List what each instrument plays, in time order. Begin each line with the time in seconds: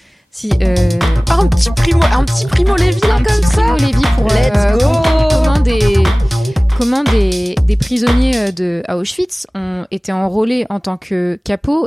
0.51 sub bass A#1, acid bass A#2, kick, closed hi-hat
0.65 acid bass A#3, closed hi-hat
0.76 sub bass A#1, acid bass G#2, open hi-hat
0.90 acid bass A#2, closed hi-hat
1.02 acid bass A#3, kick, clap, closed hi-hat
1.16 acid bass A#2, closed hi-hat
1.27 sub bass A#1, acid bass A#2, open hi-hat
1.41 acid bass F3, closed hi-hat
1.52 acid bass F3, kick, closed hi-hat
1.66 acid bass A#3, closed hi-hat
1.77 sub bass F1, acid bass A#2, open hi-hat
1.91 sub bass D#2, acid bass A#2, closed hi-hat
2.02 acid bass A#3, kick, clap, closed hi-hat
2.16 sub bass F1, acid bass A#2, closed hi-hat
2.27 acid bass A#2, open hi-hat
2.42 acid bass C#3, closed hi-hat
2.53 sub bass A#1, acid bass A#2, kick, closed hi-hat
2.67 acid bass A#3, clap, closed hi-hat
2.78 sub bass A#1, acid bass G#2, open hi-hat
2.92 acid bass A#2, closed hi-hat
3.03 acid bass A#3, kick, clap, closed hi-hat
3.17 acid bass A#2, closed hi-hat
3.28 sub bass A#1, acid bass A#2, open hi-hat
3.42 acid bass F3, closed hi-hat
3.54 acid bass F3, kick, closed hi-hat
3.68 acid bass A#3, closed hi-hat
3.79 acid bass A#2, open hi-hat
3.93 sub bass G#1, acid bass A#2, closed hi-hat
4.04 acid bass A#3, kick, clap, closed hi-hat
4.18 acid bass A#2, closed hi-hat
4.29 sub bass G#1, acid bass A#2, open hi-hat
4.43 acid bass C#3, closed hi-hat
4.54 sub bass A#1, acid bass A#2, kick, closed hi-hat
4.69 acid bass A#3, closed hi-hat
4.80 sub bass A#1, acid bass G#2, open hi-hat
4.94 acid bass A#2, closed hi-hat
5.05 acid bass A#3, kick, clap, closed hi-hat
5.19 acid bass A#2, closed hi-hat
5.30 sub bass A#1, acid bass A#2, open hi-hat
5.44 acid bass F3, closed hi-hat
5.55 acid bass F3, kick, closed hi-hat
5.69 acid bass A#3, closed hi-hat
5.81 sub bass F1, acid bass A#2, open hi-hat
5.95 sub bass D#2, acid bass A#2, closed hi-hat
6.06 acid bass A#3, kick, clap, closed hi-hat
6.20 sub bass F1, acid bass A#2, closed hi-hat
6.31 acid bass A#2, open hi-hat
6.45 acid bass C#3, closed hi-hat
6.56 kick, closed hi-hat
6.70 clap, closed hi-hat
6.81 open hi-hat
6.95 closed hi-hat
7.07 kick, clap, closed hi-hat
7.21 closed hi-hat
7.32 open hi-hat
7.46 closed hi-hat
7.57 kick, closed hi-hat
7.71 closed hi-hat
7.82 open hi-hat
7.96 closed hi-hat
8.07 kick, clap, closed hi-hat
8.22 closed hi-hat
8.33 open hi-hat
8.47 closed hi-hat